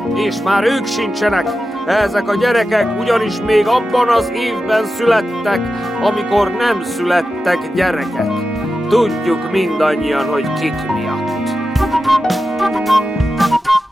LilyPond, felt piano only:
<<
  \new Staff \with { instrumentName = "Felt piano" } { \time 6/8 \key ges \lydian \tempo 4. = 44 bes'4. f''4. | ees''4. des''4. | bes'4. r4. | ees''2. |
bes''4. ges''4. | }
  \new Staff \with { instrumentName = "Felt piano" } { \time 6/8 \key ges \lydian <bes, f>8 bes8 aes'8 bes'8 aes'8 f8 | bes,8 f8 ges'8 bes'8 ges'8 f8 | bes,8 bes8 ges'8 bes'8 ges'8 f8 | aes,8 ees8 ees'8 bes'8 ees'8 ees8 |
aes,8 bes8 ees'8 bes'8 ees'8 ees8 | }
>>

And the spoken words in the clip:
és már ők sincsenek. Ezek a gyerekek ugyanis még abban az évben születtek, amikor nem születtek gyerekek. Tudjuk mindannyian, hogy kik miatt.